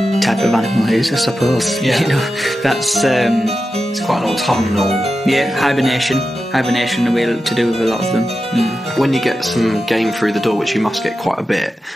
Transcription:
Already playing: G2 E5
0.12 G3
0.37 A#3 C#5
0.63 G3 C5
0.88 E3
1.13 A#3 A#4
1.39 F2 C5
1.65 G#3 C#5
1.91 C3 C5
2.06 A#4
2.17 G#3 G#4
2.42 C3 A#4
2.69 G#3 C5
2.94 G#2 F5
3.20 G#3
3.47 B3 D#5
3.73 G#3 C#5
4.00 F3
4.26 B3 B4
4.39 D#5
4.51 F#2 C#5
4.76 A#3 D#5
4.90 F#5
5.03 C#3 F5
5.30 A#3 F#5
5.55 C#3 G#5
5.82 A#3 F#5
6.09 D#2 D#5
6.35 F#3
6.63 B3 C#5
6.91 F#3 B4
7.17 D#3
7.44 B3 A#4
7.72 D#2 B4
7.87 D#5
8.00 F#3 C#5
8.28 B3 D#5
8.43 B4
8.56 F#3 G#4
8.85 D#3 A#4
9.13 B3 B4
9.44 F2 C5
9.74 F3
10.05 A#3
10.35 F3
10.64 C3
10.94 A#3
11.23 F2

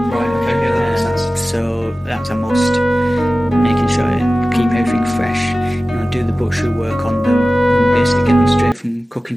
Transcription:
Already playing: F#1 A#3 C#4 D#4
0.11 F#1 C#4 A#4
0.79 E4
1.13 D#4
1.81 D#4
2.16 C#4
2.49 F#1 B3 B4
3.17 D#4 A#4
3.51 B3 G#4
4.20 B3 F#4
4.53 A#3
4.87 F#1 D#4 F#4
5.54 F#4
5.89 D#4
6.57 D#4
6.90 C#4
7.24 F#1 B3 B4
7.92 D#4
8.26 B3 G#4

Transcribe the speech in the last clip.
Right. Okay. Yeah, that Um, makes sense. So that's a must. Making sure I keep everything fresh. You know, do the butchery work on them, and basically get them straight from cooking